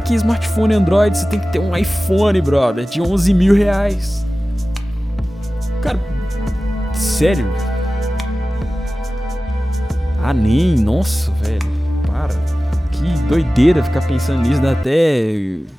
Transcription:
Already playing: D4 A4 C5 E5 F5
0.04 E2
0.30 shaker
0.47 shaker
0.72 shaker
1.16 shaker
1.33 finger snap, shaker
1.76 kick
2.02 shaker
2.18 shaker
2.45 shaker
2.87 shaker
3.04 A1 A3, kick, shaker
3.58 B4
3.73 shaker
3.90 shaker
4.16 shaker
4.59 shaker
4.75 finger snap, shaker
5.15 G5, kick
5.43 shaker
5.62 shaker
5.87 kick, shaker
6.04 G1
6.31 shaker
6.47 kick, shaker
6.90 B1
7.16 shaker
7.34 shaker
7.59 shaker
8.02 shaker
8.19 finger snap, shaker
8.61 E1, kick
8.87 shaker
9.04 shaker
9.30 shaker
9.47 C2
9.73 shaker
9.90 D2 D4, kick, shaker
10.29 C5
10.38 A4
10.59 shaker
10.77 shaker
11.02 E5, shaker
11.32 F5
11.44 shaker
11.61 finger snap, shaker
12.04 kick
12.30 shaker
12.47 shaker
12.73 kick, shaker
12.90 C2
13.16 shaker
13.33 kick, shaker
13.76 E2
14.01 shaker
14.19 shaker
14.44 shaker

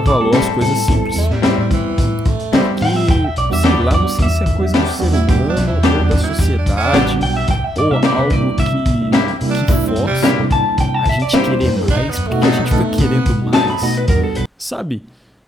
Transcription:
Already playing: A2
0.06 D5, kick, closed hi-hat
0.20 G3 B3 C4 G4 A4
0.32 A2 G3 C4 E4 A4, snare, closed hi-hat
0.47 closed hi-hat
0.60 A2 G3 B3 C4 E4 A4, open hi-hat
0.75 closed hi-hat
0.87 A1 G3 B3 C4 E4, kick, closed hi-hat
1.16 E2 A3, closed hi-hat
1.30 A2 G3, snare
1.42 A2 G3 B3 C4 E4, snare, closed hi-hat
1.58 A2 G3
1.71 E3, kick, closed hi-hat
1.98 A2, kick, closed hi-hat
2.25 A3, kick, closed hi-hat
2.40 closed hi-hat
2.53 A2 G3 B3 C4 E4 G4, snare, closed hi-hat
2.81 A2 G5, open hi-hat
2.96 E5
3.08 E1 G5, kick, closed hi-hat
3.24 E5
3.36 B1 D5, closed hi-hat
3.50 E2 G3 B3 D4 F#4 E5
3.64 E3 B3 D4 G4 D5, snare, closed hi-hat
3.78 E2 B4
3.90 G3 B3 D4 F#4, kick, closed hi-hat
3.94 D5
4.19 E2 E5, kick, closed hi-hat
4.46 kick, closed hi-hat
4.59 G3 B3 D4 F#4
4.74 E3 B3 D4 G4, snare, closed hi-hat
4.89 closed hi-hat
4.99 E2 G3 B3 D4 F#4, open hi-hat
5.13 E4, closed hi-hat
5.27 E1 G3 B3 D4 F#4 G4, kick, closed hi-hat
5.49 D4
5.57 B1, snare, closed hi-hat
5.67 E2 E4
5.83 E3 G3 B3 D4 F#4 G4, snare, closed hi-hat
5.98 E2
6.04 D4
6.11 kick, snare, closed hi-hat
6.23 E4
6.39 E2 G4, kick, closed hi-hat
6.58 D4
6.66 kick, closed hi-hat
6.76 D4, closed hi-hat
6.93 A1 E3 G3 B3 D4 F#4 G4, snare, closed hi-hat
7.21 B1 G5, open hi-hat
7.37 E5
7.48 C2 G5, kick, closed hi-hat
7.64 E5
7.76 G2 D5, closed hi-hat
7.90 C3 G3 A#3 D4 E4 E5
8.03 C3 A#3 E4 G4 D5, snare, closed hi-hat
8.18 C3 B4
8.30 G3 A#3 D4 E4 D5, kick, closed hi-hat
8.58 C3 E5, kick, closed hi-hat
8.86 kick, closed hi-hat
9.01 G3 A#3 D4 E4
9.12 C3 A#3 E4 G4, snare, closed hi-hat
9.28 closed hi-hat
9.41 C3 G3 A#3 D4 E4, open hi-hat
9.50 D4
9.55 closed hi-hat
9.68 C2 G3 A#3 D4 E4, kick, closed hi-hat
9.87 C4
9.96 G2, closed hi-hat
10.07 G3
10.11 C3
10.22 C3 G3 A#3 D4 E4 G4, snare, closed hi-hat
10.39 C3
10.51 A5, kick, closed hi-hat
10.78 C3 G5, kick, closed hi-hat
10.94 A5
11.05 E5, kick, closed hi-hat
11.19 D5, closed hi-hat
11.33 C3 G3 A#3 D4 E4 G4 C5, snare, closed hi-hat
11.61 F#2, open hi-hat
11.88 B1 D#4, kick, closed hi-hat
12.09 B3
12.15 F#2, closed hi-hat
12.27 B2 A3 B3
12.31 D#4 F#4
12.43 B2 F#3 A3 D#4, snare, closed hi-hat
12.59 B2
12.64 B3
12.71 A3 B3 D#4 A4, kick, closed hi-hat
12.82 A3
12.98 B2 B3, kick, closed hi-hat
13.26 kick, closed hi-hat
13.41 A3 B3 D#4 F#4
13.53 B2 F#3 A3 D#4 A5, snare, closed hi-hat
13.68 B5, closed hi-hat
13.80 B2 A3 B3 D#4 F#4 D#5, open hi-hat
13.94 B4, closed hi-hat
14.08 E2 G3 B3 D4 F#4 A#4, kick, closed hi-hat
14.24 A4
14.35 B1 B4, closed hi-hat

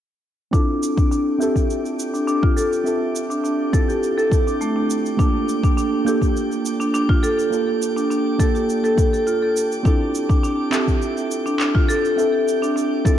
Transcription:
0.51 C4 D4 E4 F4 G4 A4 G5, kick, shaker
0.83 shaker
0.97 D4, kick, shaker
1.11 D4, shaker
1.38 C4 F4 G4 E5, shaker
1.43 A4
1.56 kick, shaker
1.70 shaker
1.86 shaker
1.99 shaker
2.14 D4, shaker
2.27 D4, shaker
2.43 F4, kick
2.56 A4, shaker
2.73 shaker
2.84 C4 F4 A4 E5, shaker
3.16 shaker
3.30 D4, shaker
3.44 D4, shaker
3.73 C4 E4 F4 A4, kick, shaker
3.88 G4, shaker
4.03 shaker
4.18 A4, shaker
4.30 C4 E4 F4 A4, kick, shaker
4.47 D4, shaker
4.61 A3, shaker
4.76 D4
4.90 shaker
5.06 shaker
5.17 A#3 D4 F4 A4, kick, shaker
5.49 shaker
5.63 D4, kick, shaker
5.77 D4, shaker
6.05 A#3 D4 F4 G4 A4, shaker
6.22 kick, shaker
6.37 shaker
6.52 shaker
6.66 shaker
6.80 D4, shaker
6.94 D4, shaker
7.09 F4, kick
7.23 A4, shaker
7.39 shaker
7.50 A#3 D4 F4, shaker
7.54 A4
7.82 shaker
7.96 D4, shaker
8.11 D4, shaker
8.39 A#3 D4 F4 A4, kick, shaker
8.55 G4, shaker
8.69 shaker
8.84 A4, shaker
8.96 A#3 D4 F4, kick, shaker
9.00 A4
9.13 A4, shaker
9.27 F4, shaker
9.42 A4
9.57 shaker
9.72 shaker
9.83 C4 D4 E4 F4, kick, shaker
9.87 A4
10.15 shaker
10.29 D4, kick, shaker
10.43 D4, shaker
10.71 C4 F4 G4 E5, clap, shaker
10.75 A4
10.88 kick, shaker
11.02 shaker
11.17 shaker
11.31 shaker
11.46 D4, shaker
11.59 D4, clap, shaker
11.75 F4, kick
11.89 A4, shaker
12.05 shaker
12.16 C4 F4 E5, shaker
12.20 A4
12.48 shaker
12.62 D4, shaker
12.76 D4, shaker
13.05 C4 E4 F4 A4, kick, shaker

